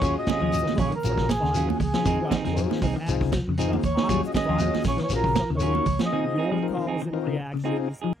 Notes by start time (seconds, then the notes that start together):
Already playing: C#5
0.01 D#2 F#3 C#4 F4 F#4 G#4, muted clean electric guitar stroke, kick, closed hi-hat, shekere
0.18 D#5, muted clean electric guitar stroke
0.26 F#3 C#4 F4 G#4 D#5, muted fingered electric bass stroke, kick, snare, closed hi-hat, high conga, shekere
0.41 D#2 F3 F#3 C#4 F4 G#4
0.52 C#4 F4 F#4 G#4, closed hi-hat, shekere
0.66 D#3, muted clean electric guitar stroke, snare, high conga
0.77 A#1 F#3 C#4 F4 G#4 C#5, kick, open hi-hat, low conga, shekere
0.92 D#3, muted clean electric guitar stroke, closed hi-hat
0.96 A#4
1.03 A#1 C#4 F4 F#4 G#4, muted clean electric guitar stroke, closed hi-hat, shekere
1.17 C#3, muted clean electric guitar stroke, kick, snare
1.29 G#4, muted clean electric guitar stroke, kick, snare, closed hi-hat, high conga, shekere
1.42 D#2 C#3, snare
1.54 F#3 C#4 F4 F#4 G#4, closed hi-hat, shekere
1.69 D#3, muted clean electric guitar stroke, high conga
1.80 C#2 G#4, muted clean electric guitar stroke, kick, open hi-hat, low conga, shekere
1.94 F3 C#4 F4 G#4, snare, closed hi-hat
2.05 F2 D#3 C4 D#4 F4 G#4, kick, closed hi-hat, low conga, shekere
2.20 muted clean electric guitar stroke
2.30 C4 D#4 G#4, kick, snare, closed hi-hat, high conga, low conga, shekere
2.45 F2 F3 C4 D#4 G#4, snare, closed hi-hat
2.56 C4 D#4 F4 G#4, closed hi-hat, shekere
2.70 D#3, muted clean electric guitar stroke, snare, high conga
2.81 C2 C4 D#4 G#4, kick, open hi-hat, low conga, shekere
2.96 D#3, muted clean electric guitar stroke
3.06 C2 C4 D#4 F4 G#4, muted clean electric guitar stroke, closed hi-hat, shekere
3.21 C#3, muted clean electric guitar stroke, kick
3.32 muted clean electric guitar stroke, kick, snare, closed hi-hat, high conga, shekere
3.48 F2 C#3
3.57 C4 D#4 F4 G#4, closed hi-hat, shekere
3.72 D#3, muted clean electric guitar stroke, high conga
3.83 D#2 C#5, muted clean electric guitar stroke, kick, closed hi-hat, low conga, shekere
3.97 D#3 D#4 G#4, snare, high conga
4.09 D#2 F#3 C#4 F4 F#4 G#4, muted clean electric guitar stroke, kick, closed hi-hat, shekere
4.22 muted clean electric guitar stroke
4.26 D#5
4.34 F#3 C#4 G#4 D#5, muted fingered electric bass stroke, kick, snare, closed hi-hat, high conga, shekere
4.49 D#2 F3 F#3 C#4 F4 G#4
4.59 C#4 F4 F#4 G#4, closed hi-hat, high conga, shekere
4.73 D#3, muted clean electric guitar stroke, snare, high conga
4.84 A#1 F#3 C#4 F4 G#4, kick, snare, open hi-hat, low conga, shekere
4.89 C#5
4.98 D#3, muted clean electric guitar stroke, snare, closed hi-hat
5.03 C#5
5.09 A#1 C#4 F4 F#4 G#4, muted clean electric guitar stroke, snare, closed hi-hat, shekere
5.15 A#4
5.24 C#3, muted clean electric guitar stroke, kick
5.35 muted clean electric guitar stroke, kick, snare, closed hi-hat, high conga, shekere
5.50 D#2 C#3
5.57 F#3 F4 C#5, closed hi-hat, shekere
5.61 C#4 F4 F#4 G#4 A#4
5.74 D#3, muted clean electric guitar stroke, high conga
5.85 C#2, muted clean electric guitar stroke, kick, open hi-hat, low conga, shekere
5.99 F3 C#4 F4 G#4, snare, closed hi-hat, high conga
6.06 D#5
6.12 D#3 C4 D#4 F4 G#4
6.25 muted clean electric guitar stroke
6.38 C4 D#4 G#4
6.52 F3 C4 D#4 G#4
6.62 C4 D#4 F4 A#4
6.77 D#3, muted clean electric guitar stroke
6.87 C4 D#4 G#4
7.02 D#3
7.13 C4 D#4 F4 A#4, muted clean electric guitar stroke
7.27 C#3, muted clean electric guitar stroke
7.39 muted clean electric guitar stroke
7.54 C#3
7.64 C4 D#4 F4 G#4
7.78 muted clean electric guitar stroke
7.88 muted clean electric guitar stroke
8.02 F3 D#4 G#4